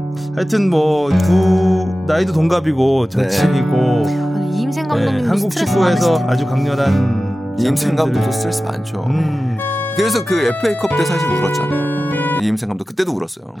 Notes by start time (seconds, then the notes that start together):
Already playing: D3 F#3 A3
1.10 F#2 F#3
1.17 D4
3.37 D3 F#3
3.43 D4
5.66 B2 G3
5.72 D4
6.85 G2 B3
6.92 D4
8.15 A2 A3
8.21 C#4
9.58 C#5
10.27 D5
10.48 E5
10.90 D3 B4
11.30 F#4
11.70 D4 C#5
12.11 C#4 B4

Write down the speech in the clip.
하여튼 뭐 두 나이도 동갑이고 정치인이고 아니, 이임생 네, 감독님 한국 스트레스 축구에서. 아주 강렬한 이임생 감독도 스트레스 많죠. 음, 그래서 그 FA컵 때 사실 울었잖아요. 음. 그 이임생 감독 그때도 울었어요.